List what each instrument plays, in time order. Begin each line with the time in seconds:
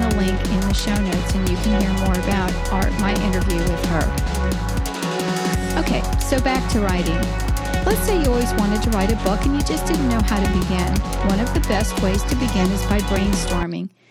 Already playing: brass ensemble F#3 C#4 F#4, analog synth pad F#3 C#4
0.02 closed hi-hat
0.11 detuned saw bass F#1, analog synth pad B4, kick, closed hi-hat, ride
0.19 snare
0.28 closed hi-hat, ride
0.36 brass ensemble F#3 C#4 F#4, ride
0.45 snare, closed hi-hat, ride
0.62 detuned saw bass F#1, open hi-hat, ride
0.70 kick, closed hi-hat, ride
0.79 closed hi-hat, ride
0.87 snare, closed hi-hat
0.96 kick, closed hi-hat, ride
1.04 snare
1.12 detuned saw bass G#1, snare, closed hi-hat, ride
1.29 kick, open hi-hat, ride
1.47 kick, closed hi-hat, ride
1.55 snare
1.64 closed hi-hat, ride
1.72 brass ensemble F#3 C#4 F#4, ride
1.80 snare, closed hi-hat, ride
1.97 open hi-hat, ride
2.05 kick, closed hi-hat, ride
2.14 closed hi-hat, ride
2.23 snare, closed hi-hat
2.31 brass ensemble F#3 C#4 F#4, kick, snare, closed hi-hat, ride
2.40 kick, snare
2.48 detuned saw bass E1, snare, closed hi-hat, ride
2.65 detuned saw bass E1, open hi-hat, ride
2.82 detuned saw bass F#1, kick, closed hi-hat, ride
2.91 snare
2.99 closed hi-hat, ride
3.08 brass ensemble F#3 C#4 F#4, ride
3.15 snare, closed hi-hat, ride
3.33 detuned saw bass F#1, open hi-hat, ride
3.41 kick, closed hi-hat, ride
3.50 closed hi-hat, ride
3.59 snare, closed hi-hat
3.67 detuned saw bass F#1, kick, closed hi-hat, ride
3.76 snare
3.83 snare, closed hi-hat, ride
4.01 detuned saw bass C#2, kick, open hi-hat, ride
4.18 kick, closed hi-hat, ride
4.26 snare
4.34 closed hi-hat, ride
4.43 brass ensemble F#3 C#4 F#4, ride
4.52 detuned saw bass G#1, snare, closed hi-hat, ride
4.68 open hi-hat, ride
4.77 kick, closed hi-hat, ride
4.86 snare, closed hi-hat, ride, reverse cymbal
4.94 snare, closed hi-hat, ride
5.02 snare, closed hi-hat, ride
5.11 brass ensemble F#3 C#4 F#4, snare, ride
5.19 snare, closed hi-hat, ride
5.28 snare, ride
5.36 snare, open hi-hat, ride
5.44 snare, closed hi-hat, ride
5.53 detuned saw bass F#1, analog synth pad F#4, kick, closed hi-hat, crash, ride
5.62 snare
5.70 closed hi-hat, ride
5.79 brass ensemble F#3 C#4 F#4, ride
5.86 snare, closed hi-hat, ride
6.04 detuned saw bass F#1, open hi-hat, ride
6.13 kick, closed hi-hat, ride
6.21 closed hi-hat, ride
6.29 snare, closed hi-hat
6.38 kick, closed hi-hat, ride
6.47 snare
6.55 detuned saw bass G#1, snare, closed hi-hat, ride
6.71 kick, open hi-hat, ride
6.89 kick, closed hi-hat, ride
6.97 snare
7.06 closed hi-hat, ride
7.14 brass ensemble F#3 C#4 F#4, ride
7.23 snare, closed hi-hat, ride
7.40 open hi-hat, ride
7.48 kick, closed hi-hat, ride
7.57 closed hi-hat, ride
7.65 snare, closed hi-hat
7.73 brass ensemble F#3 C#4 F#4, kick, snare, closed hi-hat, ride
7.82 kick, snare
7.90 detuned saw bass E1, snare, closed hi-hat, ride
8.08 detuned saw bass E1, open hi-hat, ride
8.24 detuned saw bass F#1, kick, closed hi-hat, ride
8.33 snare
8.41 closed hi-hat, ride
8.50 brass ensemble F#3 C#4 F#4, ride
8.58 snare, closed hi-hat, ride
8.75 detuned saw bass F#1, open hi-hat, ride
8.84 kick, closed hi-hat, ride
8.92 closed hi-hat, ride
9.00 snare, closed hi-hat
9.09 detuned saw bass F#1, kick, closed hi-hat, ride
9.17 snare
9.26 snare, closed hi-hat, ride
9.43 kick, open hi-hat, ride
9.60 kick, closed hi-hat, ride
9.68 detuned saw bass F1, snare
9.77 closed hi-hat, ride
9.86 brass ensemble F#3 C#4 F#4, ride
9.94 detuned saw bass A1, snare, closed hi-hat, ride
10.11 open hi-hat, ride
10.20 kick, closed hi-hat, ride
10.28 closed hi-hat, ride
10.36 snare, closed hi-hat
10.45 detuned saw bass C#2, brass ensemble F#3 C#4 F#4, kick, snare, closed hi-hat, ride
10.53 kick, snare
10.62 snare, closed hi-hat, ride
10.79 open hi-hat, ride
10.87 closed hi-hat
10.96 detuned saw bass F#1, analog synth pad B4, kick, closed hi-hat, ride
11.04 snare
11.13 closed hi-hat, ride
11.21 brass ensemble F#3 C#4 F#4, ride
11.29 snare, closed hi-hat, ride
11.47 detuned saw bass F#1, open hi-hat, ride
11.55 kick, closed hi-hat, ride
11.63 closed hi-hat, ride
11.72 snare, closed hi-hat
11.80 kick, closed hi-hat, ride
11.89 snare
11.97 detuned saw bass G#1, snare, closed hi-hat, ride
12.14 kick, open hi-hat, ride
12.31 kick, closed hi-hat, ride
12.39 snare
12.48 closed hi-hat, ride
12.57 brass ensemble F#3 C#4 F#4, ride
12.65 snare, closed hi-hat, ride
12.82 open hi-hat, ride
12.91 kick, closed hi-hat, ride
12.99 closed hi-hat, ride
13.08 snare, closed hi-hat
13.16 brass ensemble F#3 C#4 F#4, kick, snare, closed hi-hat, ride
13.24 kick, snare
13.33 detuned saw bass E1, snare, closed hi-hat, ride
13.50 detuned saw bass E1, open hi-hat, ride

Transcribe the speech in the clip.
the link in the show notes and you can hear more about our, my interview with her. Okay, so back to writing. Let's say you always wanted to write a book and you just didn't know how to begin. One of the best ways to begin is by brainstorming.